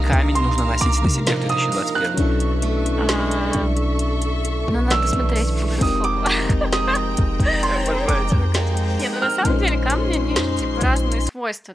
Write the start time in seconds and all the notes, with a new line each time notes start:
Already playing: C2 C3 F3 A#3 D4 D#4 G4 A#4 F5 A#5 D#6
0.12 C2, kick, closed hi-hat
0.35 C6, closed hi-hat
0.58 closed hi-hat
0.81 C2 D6, closed hi-hat
1.05 C3, kick
1.27 F3 A#3 D#4, snare, closed hi-hat
1.49 D#6, closed hi-hat
1.72 open hi-hat
1.95 F#6
2.14 B1 B2 F#3 C#4 D4 A4 E5 C#6, closed hi-hat
2.18 D4 E4 A4
2.40 closed hi-hat
2.62 A3, closed hi-hat
2.86 closed hi-hat
3.09 D4, snare, closed hi-hat
3.31 closed hi-hat
3.53 B1, kick, closed hi-hat
3.77 closed hi-hat
3.99 closed hi-hat
4.22 closed hi-hat
4.45 closed hi-hat
4.68 B1, kick
4.90 E3 A3 D4 E6, snare, closed hi-hat
5.13 B1, kick, closed hi-hat
5.36 open hi-hat
5.78 F1 G#3 C4 C5 G5, kick, closed hi-hat
5.82 G#3 D#4 G4 G#4 A#5 D#6
5.86 A#4
6.04 D6, closed hi-hat
6.26 D#4, closed hi-hat
6.49 F1, kick, closed hi-hat
6.72 G#4 D#6, snare, closed hi-hat
6.95 closed hi-hat
7.17 F1, kick, closed hi-hat
7.40 F1, kick, closed hi-hat
7.63 C6, closed hi-hat
7.86 closed hi-hat
8.08 F1 D6, closed hi-hat
8.32 F2, kick
8.54 A#3 D#4 G#4, snare, closed hi-hat
8.77 closed hi-hat
9.00 open hi-hat
9.22 F6
9.41 A#1 A#2 G#3 C4 C#4 C6, closed hi-hat
9.46 D#4 F4
9.50 C#4 C5
9.68 closed hi-hat
9.90 C#4, closed hi-hat
10.13 closed hi-hat
10.36 F2 D#4, snare, closed hi-hat
10.59 A#1, closed hi-hat
10.81 A#1, kick, closed hi-hat, open hi-hat
10.96 closed hi-hat
11.12 closed hi-hat